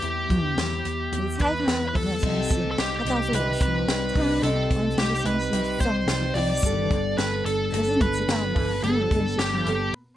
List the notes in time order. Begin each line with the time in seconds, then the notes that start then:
Already playing: E3 G3 B3 G4
0.02 E2 E4, closed hi-hat
0.30 E2 B3, kick, closed hi-hat
0.58 E2 E4, snare, closed hi-hat
0.85 E2 B3, closed hi-hat
1.12 E2 E3, closed hi-hat
1.39 E2 E4 B4, kick, closed hi-hat
1.68 E2 B3, snare, closed hi-hat
1.89 B4
1.95 E2 G3 A4, kick, open hi-hat
2.22 C2 C3 G3 C4 D#4 G4, kick, crash
2.50 C2 C4 D#4 G4, kick, closed hi-hat
2.71 A4
2.78 C2 G3 C4 D#4 G4, snare, closed hi-hat
3.05 C2 C4 D#4 G4, closed hi-hat
3.33 C2 C3 G3 C4 D#4 G4 B4, closed hi-hat
3.60 C2 C4 D#4 G4 B4, kick, closed hi-hat
3.87 C2 G3 C4 D#4 G4, snare, closed hi-hat
4.15 C2 C4 D#4 G4, kick, open hi-hat
4.43 C2 C3 G3 C4 D#4 G4 A4, closed hi-hat
4.70 C2 C4 D#4 G4, kick, closed hi-hat
4.97 C2 G3 C4 D#4 G4, snare, closed hi-hat
5.25 C2 C4 D#4 G4 B4, closed hi-hat
5.52 C2 C3 G3 C4 D#4 G4, closed hi-hat
5.80 C2 C4 D#4 G4 C5, kick, closed hi-hat
6.07 C2 G3 C4 D#4 G4, snare, closed hi-hat
6.34 C2 G4 D5, open hi-hat
6.38 C4 D#4
6.63 G1 G3 B3 D4 A4, kick, closed hi-hat
6.91 G1 B3 D4 A4, kick, closed hi-hat
7.17 G1 G3 B3 D4 A4 B4, snare, closed hi-hat
7.45 G1 B3 D4 A4, closed hi-hat
7.73 G1 G3 B3 D4 A4, closed hi-hat
8.01 G1 B3 D4 A4 B4, kick, closed hi-hat
8.28 G1 G3 B3 D4 A4, snare, closed hi-hat
8.56 G1 B3 D4 A4, kick, open hi-hat
8.83 G1 G3 B3 D4 A4, closed hi-hat
9.11 G1 B3 D4 A4, kick, closed hi-hat
9.38 G1 G3 B3 D4 G4 A4, snare, closed hi-hat
9.66 G1 B3 C4 D4 A4, closed hi-hat
9.79 D4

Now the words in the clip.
嗯，你猜他有没有相信？他告诉我说，他完全不相信算命这个东西呀。可是你知道吗？因为我认识他，